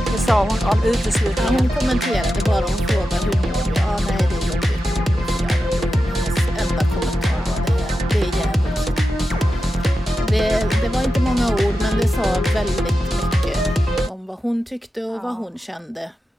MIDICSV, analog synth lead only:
0, 0, Header, 1, 2, 480
1, 0, Start_track
1, 0, Tempo, 434783
1, 790, Time_signature, 4, 2, 24, 8
1, 15574, End_track
2, 0, Start_track
2, 0, Title_t, "Analog synth lead"
2, 0, Program_c, 0, 81
2, 0, Note_on_c, 0, 72, 100
2, 142, Note_off_c, 0, 72, 0
2, 310, Note_on_c, 0, 73, 94
2, 438, Note_off_c, 0, 73, 0
2, 790, Note_on_c, 0, 72, 95
2, 982, Note_off_c, 0, 72, 0
2, 1510, Note_on_c, 0, 72, 98
2, 1702, Note_off_c, 0, 72, 0
2, 1870, Note_on_c, 0, 75, 98
2, 2062, Note_off_c, 0, 75, 0
2, 2230, Note_on_c, 0, 77, 103
2, 2486, Note_off_c, 0, 77, 0
2, 2710, Note_on_c, 0, 72, 98
2, 2966, Note_off_c, 0, 72, 0
2, 3191, Note_on_c, 0, 73, 88
2, 3319, Note_off_c, 0, 73, 0
2, 3431, Note_on_c, 0, 75, 98
2, 3623, Note_off_c, 0, 75, 0
2, 3790, Note_on_c, 0, 72, 97
2, 3982, Note_off_c, 0, 72, 0
2, 4150, Note_on_c, 0, 73, 97
2, 4278, Note_off_c, 0, 73, 0
2, 4630, Note_on_c, 0, 72, 92
2, 4822, Note_off_c, 0, 72, 0
2, 5350, Note_on_c, 0, 68, 98
2, 5542, Note_off_c, 0, 68, 0
2, 5710, Note_on_c, 0, 72, 98
2, 5902, Note_off_c, 0, 72, 0
2, 6070, Note_on_c, 0, 72, 100
2, 6326, Note_off_c, 0, 72, 0
2, 6550, Note_on_c, 0, 70, 99
2, 6806, Note_off_c, 0, 70, 0
2, 7029, Note_on_c, 0, 72, 93
2, 7158, Note_off_c, 0, 72, 0
2, 7270, Note_on_c, 0, 72, 99
2, 7462, Note_off_c, 0, 72, 0
2, 7630, Note_on_c, 0, 70, 96
2, 7822, Note_off_c, 0, 70, 0
2, 7990, Note_on_c, 0, 72, 92
2, 8118, Note_off_c, 0, 72, 0
2, 8470, Note_on_c, 0, 70, 94
2, 8662, Note_off_c, 0, 70, 0
2, 9190, Note_on_c, 0, 67, 93
2, 9382, Note_off_c, 0, 67, 0
2, 9550, Note_on_c, 0, 63, 97
2, 9742, Note_off_c, 0, 63, 0
2, 9910, Note_on_c, 0, 63, 100
2, 10166, Note_off_c, 0, 63, 0
2, 10390, Note_on_c, 0, 72, 98
2, 10646, Note_off_c, 0, 72, 0
2, 10870, Note_on_c, 0, 73, 88
2, 10998, Note_off_c, 0, 73, 0
2, 11110, Note_on_c, 0, 75, 101
2, 11302, Note_off_c, 0, 75, 0
2, 11470, Note_on_c, 0, 72, 100
2, 11662, Note_off_c, 0, 72, 0
2, 11830, Note_on_c, 0, 73, 94
2, 11958, Note_off_c, 0, 73, 0
2, 12310, Note_on_c, 0, 72, 89
2, 12502, Note_off_c, 0, 72, 0
2, 13030, Note_on_c, 0, 68, 99
2, 13222, Note_off_c, 0, 68, 0
2, 13390, Note_on_c, 0, 72, 93
2, 13582, Note_off_c, 0, 72, 0
2, 13751, Note_on_c, 0, 72, 99
2, 14007, Note_off_c, 0, 72, 0
2, 14230, Note_on_c, 0, 72, 97
2, 14486, Note_off_c, 0, 72, 0
2, 14710, Note_on_c, 0, 73, 91
2, 14838, Note_off_c, 0, 73, 0
2, 14950, Note_on_c, 0, 75, 101
2, 15142, Note_off_c, 0, 75, 0
2, 15310, Note_on_c, 0, 72, 96
2, 15502, Note_off_c, 0, 72, 0
2, 15574, End_track
0, 0, End_of_file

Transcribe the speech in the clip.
Det sa hon om Ja, uteslutningen. hon kommenterade bara, hon frågade hur mår du? Ja, nej det är jobbigt och, och sådär. Och då hennes enda kommentar Ja. var det här, det är djävulskt. Och det, det var inte många ord men det sa väldigt mycket om vad hon tyckte och vad hon kände.